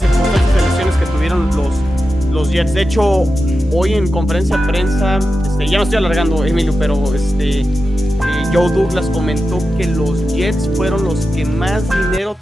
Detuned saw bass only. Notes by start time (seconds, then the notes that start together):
0.01 F1
0.24 F1
0.47 F2
0.59 F2
0.82 C2
4.51 G1
8.20 A1
11.90 F1